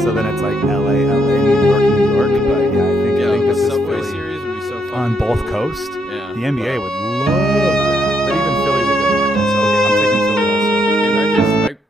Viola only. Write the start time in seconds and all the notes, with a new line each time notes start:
Already playing: F4
0.16 F#4
0.62 G#4
2.74 G#4
3.93 F#4
6.71 C#5
7.26 D#5
8.30 C#5
9.34 C5
10.37 A#4
11.36 A4